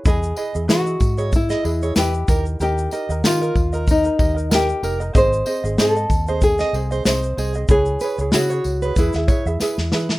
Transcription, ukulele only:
X:1
M:4/4
L:1/16
Q:"Swing 16ths" 1/4=94
K:E
V:1 name="Ukulele"
[EGBd]2 [EGBd] [EGd] [EGBd] [EGd]2 [EGd]2 [EGd] [EGBd] [EGd] [EBd]2 [D=G^Ad]2 | [D=G^Ad]2 [DGAd] [DAd] [DGAd] [DAd]2 [DAd]2 [DAd] [DGAd] [DAd] [DGAd]2 [DGAd] [DAd] | [^B,G^Bd]2 [B,GBd] [B,Gd] [B,GBd] [B,d]2 [B,Gd]2 [B,Gd] [B,GBd] [B,Gd] [B,GBd]2 [B,GBd] [B,Gd] | [EGBc]2 [EGBc] [EGc] [EGBc] [EGc]2 [EGc] [EGBe] [EGe] [EGBe] [EGe] [EGBe]2 [EGBe]2 |]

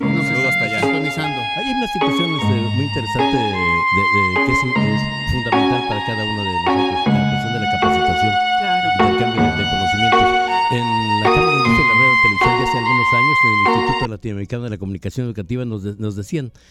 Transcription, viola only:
X:1
M:12/8
L:1/8
Q:3/8=51
K:Db
V:1 name="Viola"
z2 D z2 D z2 D z2 D | z2 D z2 D z2 =A, z2 A, | [K:Ebdor] z2 B, z2 B, z2 B, z2 B, |]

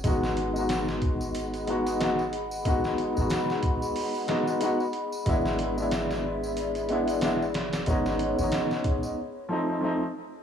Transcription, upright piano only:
X:1
M:4/4
L:1/16
Q:"Swing 16ths" 1/4=92
K:E
V:1 name="Upright piano"
[G,B,DF]3 [G,B,DF]6- [G,B,DF] [G,B,DF]2 [G,B,DF] z3 | [G,B,DF]3 [G,B,DF]6- [G,B,DF] [G,B,DF]2 [G,B,DF] z3 | [G,B,=DE]3 [G,B,DE]6- [G,B,DE] [G,B,DE]2 [G,B,DE] z3 | [G,B,CD]3 [G,B,CD]4- [G,B,CD] z2 [=F,A,=C_E]2 [F,A,CE] z3 |]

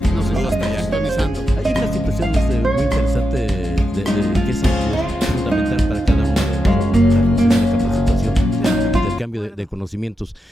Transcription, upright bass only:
X:1
M:4/4
L:1/16
Q:"Swing 16ths" 1/4=105
K:Db
V:1 name="Upright bass" clef=bass
F,,,3 F,,,6- F,,, A,,,4 A,,,2 | B,,,3 B,,, B,,,12 | D,,3 D,,6- D,, D,,4 G,,,2 | G,,,3 G,,,3 G,,,4 B,,,4 G,,,2 |]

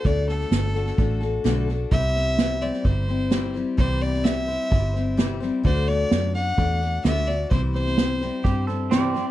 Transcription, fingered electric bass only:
X:1
M:4/4
L:1/8
Q:1/4=129
K:Clyd
V:1 name="Fingered electric bass" clef=bass
D,,2 G,,,2 A,,,2 B,,,2 | C,,4 G,,,4 | C,,4 G,,,4 | D,,2 F,,2 E,,2 D,,2 |
C,,4 G,,4 |]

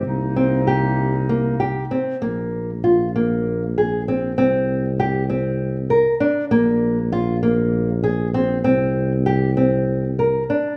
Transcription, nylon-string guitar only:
X:1
M:7/8
L:1/8
Q:1/4=98
K:Bbmix
V:1 name="Nylon-string guitar"
z C G2 B, G C | B,2 F B,2 A C | C2 G C2 B D | B,2 F B,2 A C |
C2 G C2 B D |]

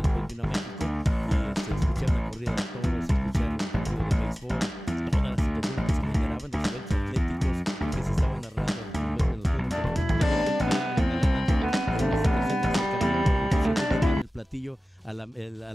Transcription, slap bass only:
X:1
M:4/4
L:1/16
Q:1/4=118
K:Am
V:1 name="Slap bass" clef=bass
G,,,2 z G,,, z2 D,,2 A,,,2 C,,2 z G,,, G,,, ^G,,, | A,,,2 z A,,, z2 E,,2 C,,2 D,,2 z A,,, G,,, ^G,,, | A,,,2 z A,,, z2 E,,2 C,,2 D,,2 z A,,, D,, ^C,, | D,,2 z D,, z2 G,,2 E,,2 F,,2 z D,, F,,, ^F,,, |
G,,,2 z G,,, z2 D,,2 E,,, z E,, B,,, E,, E,,, z ^G,,, | A,,,2 z A,,, z2 E,,2 C,,2 D,,2 z A,,, G,,, ^G,,, | A,,,2 z A,,, z2 E,,2 C,,2 D,,2 z A,,, D,, ^C,, |]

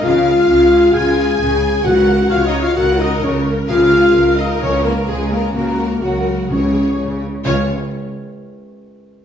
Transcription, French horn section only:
X:1
M:4/4
L:1/8
Q:1/4=130
K:Db
V:1 name="French horn section"
F4 A4 | G2 (3F E F G E D z | F3 E D B, A, B, | B,2 G,2 D3 z |
D z6 z |]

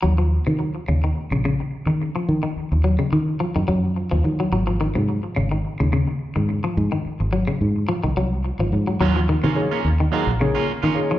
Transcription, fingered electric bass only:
X:1
M:4/4
L:1/16
Q:"Swing 16ths" 1/4=107
K:Ebdor
V:1 name="Fingered electric bass" clef=bass
E,,3 E,2 z E,,2 z B,,,2 z2 E,2 z | E, z2 E,,2 z E,2 z G,, G,,3 E,, E,2 | A,,,3 A,,2 z A,,,2 z E,,2 z2 A,,2 z | A,, z2 A,,,2 z A,,2 z C,, C,,3 A,,, A,,2 |
E,,3 E,2 z E,,2 z B,,,2 z2 E,2 z |]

